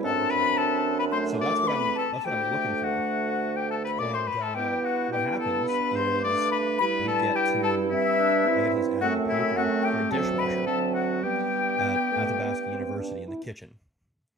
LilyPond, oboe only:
\new Staff \with { instrumentName = "Oboe" } { \time 4/4 \key g \major \tempo 4 = 107 a'8 b'8 a'8. b'16 c''8 d''8 b'8 a'8 | g'4 fis'4~ fis'16 g'16 a'16 b'16 d''16 c''16 b'16 a'16 | g'8 fis'8 g'8 a'8 b'8 c''8 d''8 b'8 | b'8 a'8 g'8 a'8 e'4. r8 |
fis'8 e'8 fis'8 g'8 a'8 b'8 a'8 fis'8 | g'2. r4 | }